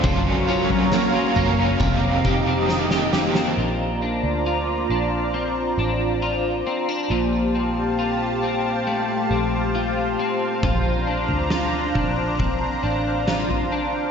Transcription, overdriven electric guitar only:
\new Staff \with { instrumentName = "Overdriven electric guitar" } { \time 4/4 \key bes \major \tempo 4 = 68 <ges bes des' f'>8 <bes des' f'>8 <ges bes des' f'>8 <bes des' f'>8 <f, c ees bes c' g'>8 <ees bes c' g'>8 <ees bes c' g'>8 <ees bes c' g'>8 | r1 | r1 | r1 | }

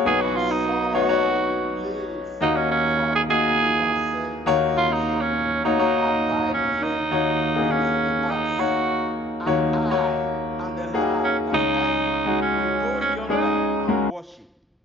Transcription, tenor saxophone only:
\new Staff \with { instrumentName = "Tenor saxophone" } { \time 4/4 \key ees \minor \tempo 4 = 102 aes'16 fis'16 f'16 dis'8. fis'4. r4 | ees'16 des'16 des'8. aes'16 aes'2 r8 | f'16 ees'8 des'8. ees'4. des'8 ees'8~ | ees'4 des'4 ees'8 ges'4 r8 |
r2. des'8 ees'8~ | ees'4 des'4 des'8 ees'4 r8 | }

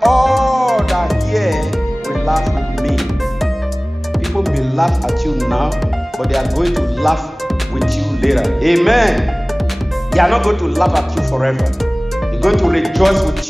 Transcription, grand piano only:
\new Staff \with { instrumentName = "Grand piano" } { \time 4/4 \key c \minor \tempo 4 = 143 d''8 c''8 r8 c''4 ees''4. | bes'8. c''16 d''8 ees''8 f''8 d''4 c''8 | ees''8 d''8 r8 d''4 ees''4. | bes'8. c''16 d''8 ees''8 f''8 f''8 ees''4 |
d''8 c''8 r8 c''4 ees''4. | bes'8. c''16 d''8 ees''8 f''8 d''4 c''8 | ees''8 d''8 r8 d''4 ees''4. | bes'8. c''16 d''8 ees''8 f''8 f''8 ees''4 | }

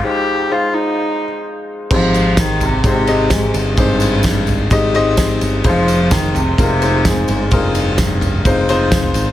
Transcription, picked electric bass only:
\new Staff \with { instrumentName = "Picked electric bass" } { \clef bass \time 4/4 \key aes \major \tempo 4 = 128 r1 | aes,,2 aes,,4. g,,8 | aes,,2 aes,,4. g,,8 | f,,2 f,,4. g,,8 |
f,,2 f,,4. aes,,8 | }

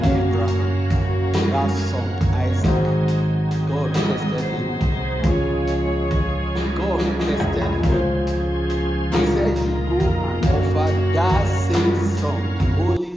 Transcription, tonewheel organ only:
\new Staff \with { instrumentName = "Tonewheel organ" } { \time 6/8 \key des \major \tempo 4. = 46 << { r2 aes''16 ges''16 des''8 | r2. | r2. | r2. |
r2. | } \\ { <ges des' bes' f''>2. | <ges bes c' ees' aes'>2. | <f aes des' aes'>2. | <f des' aes' c''>4. <f bes ees' bes'>4. |
<ges des' bes' f''>2. | } >> }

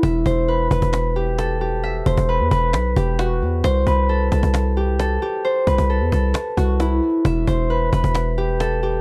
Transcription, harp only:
\new Staff \with { instrumentName = "Harp" } { \time 4/4 \key e \minor \tempo 4 = 133 e''8 c''8 b'8 b'4 g'8 a'8 g'8 | e''8 c''8 b'8 b'4 g'8 fis'4 | c''8 b'8 a'8 a'4 g'8 a'8 g'8 | c''8 b'8 a'8 a'4 fis'8 e'4 |
e''8 c''8 b'8 b'4 g'8 a'8 g'8 | }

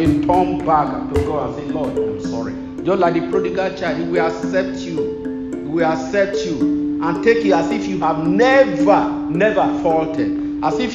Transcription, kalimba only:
<<
  \new Staff \with { instrumentName = "Kalimba" } { \time 4/4 \key f \major \tempo 4 = 110 d'4 f'8 c'8 a'4 c'8 a'8 | c'4 f'8 c'8 a'4 c'8 a'8 | c'4 a'8 c'8 f'8 c'4 a'8 | d'4 g'8 d'8 g'4 d'8 g'8 |
d'4 g'8 d'8 g'8 d'4 a'8 | }
  \new Staff \with { instrumentName = "Kalimba" } { \clef bass \time 4/4 \key f \major r1 | f1 | f1 | f1 |
f1 | }
>>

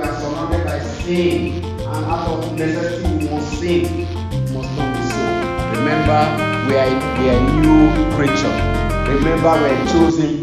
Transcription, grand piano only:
\new Staff \with { instrumentName = "Grand piano" } { \time 4/4 \key bes \major \tempo 4 = 190 r8 <c' c''>4 <f' f''>4 <bes bes'>4 <c' c''>8 | <f f'>4 <a a'>8 <c' c''>4 <f f'>8 <c' c''>8 <f f'>8~ | <f f'>8 <c' c''>4 <f' f''>4 <bes bes'>4 <c' c''>8 | <f f'>4 <a a'>8 <c' c''>4 <f f'>8 <c' c''>8 <f f'>8 |
r8 <f f' f''>4 <f f' f''>8 <a a' bes'>8 <f f' f''>4 <ees ees' ees''>8 | <ees ees' ees''>4 <g g' a'>4 <d d' d''>8 <fis fis' a'>4 <f f' g'>8~ | <f f' g'>8 <d d' d''>4 <d d' d''>8 <f f' g'>8 <d d' d''>4 <ees ees' ees''>8 | <ees ees' ees''>4 <aes aes' c''>4 <d d' d''>8 <f f' aes'>4 <g g' bes'>8 | }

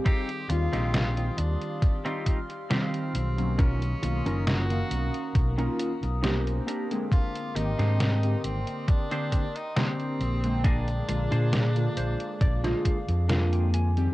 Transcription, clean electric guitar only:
\new Staff \with { instrumentName = "Clean electric guitar" } { \time 4/4 \key ees \major \tempo 4 = 68 << { r1 | r1 | r1 | r4. c''8 d''16 ees''16 f''8 f''16 g''16 aes''8 | } \\ { <c' ees' f' g'>16 r8 <c' ees' f' g'>8. r8. <c' ees' f' g'>16 r8 <c' ees' f' g'>8 r8 | <cis' dis' eis' ais'>16 r8 <cis' dis' eis' ais'>8. r8. <cis' dis' eis' ais'>16 r8 <cis' dis' eis' ais'>8 <c' d' g' bes'>8~ | <c' d' g' bes'>16 r8 <c' d' g' c''>8. r8. <c' d' g' c''>16 r8 <c' d' g' bes'>8 r8 | <d' f' aes' bes'>16 r8 <d' f' aes' c''>8. r8. <d' f' aes' c''>16 r8 <d' f' aes' bes'>8 r8 | } >> }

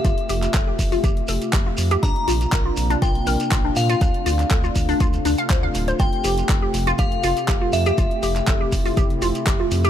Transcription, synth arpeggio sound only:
\new Staff \with { instrumentName = "Synth arpeggio sound" } { \time 4/4 \key f \major \tempo 4 = 121 f'16 r16 g'16 r16 a'16 g'16 r16 f'16 g'16 r16 a'16 r16 g'16 f'16 r16 g'16 | d'16 r16 f'16 r16 bes'16 f'16 r16 d'16 f'16 r16 bes'16 r16 f'16 d'16 r16 f'16 | d'16 r16 f'16 r16 a'16 f'16 r16 d'16 f'16 r16 d'16 f''16 c''16 f''16 r16 c''16 | f'16 r16 g'16 r16 a'16 g'16 r16 f'16 g'16 r16 f'16 r16 g'16 f'16 r16 g'16 |
f'16 r16 g'16 r16 a'16 g'16 r16 f'16 g'16 r16 f'16 r16 g'16 f'16 r16 g'16 | }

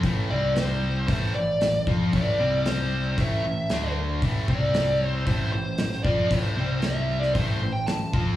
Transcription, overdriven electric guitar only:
\new Staff \with { instrumentName = "Overdriven electric guitar" } { \clef bass \time 4/4 \key a \minor \tempo 4 = 115 <a, e a>8 <c g c'>4. <a, e a>8 <a, e>8 <a, e>8 <f c' f'>8 | <a, e a>8 <c g c'>4. <a, e a>8 <a, e>8 <d a d'>4 | <a, e a>8 <c g c'>4. <a, e a>8 <a, e>8 <a, e>8 <f c' f'>8 | <a, e a>8 <c g c'>4. <a, e a>8 <a, e>8 <a, e>8 <f c' f'>8 | }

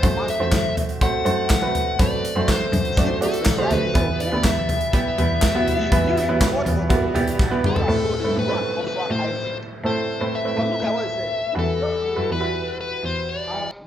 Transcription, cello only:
\new Staff \with { instrumentName = "Cello" } { \clef bass \time 4/4 \key a \dorian \tempo 4 = 122 fis,8. e,16 fis,4. fis,4. | fis,8. fis,8. fis,8 fis,4. d,8 | e,8. d,16 e,4. e,4. | e,8. e,8. e,8 e,4. g,8 |
a,8. g,16 a,4. a,4. | a,8. a,8. a,8 a,4. e,8~ | e,8. fis,16 e,4. e,4. | }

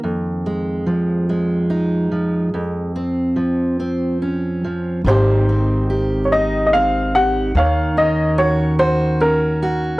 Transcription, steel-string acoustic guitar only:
\new Staff \with { instrumentName = "Steel-string acoustic guitar" } { \time 3/4 \key aes \major \tempo 4 = 72 << { r8 aes4 aes8 ees'4 | r8 c'4 c'8 des'4 | <ees c' ees' g'>8 c'8 g'8 ees'8 c'8 g'8 | r8 des'8 ges'8 ges'8 des'8 ges'8 | } \\ { <f, ees>4 f4. f8 | f,4 f4. f8 | aes,2. | ees2. | } >> }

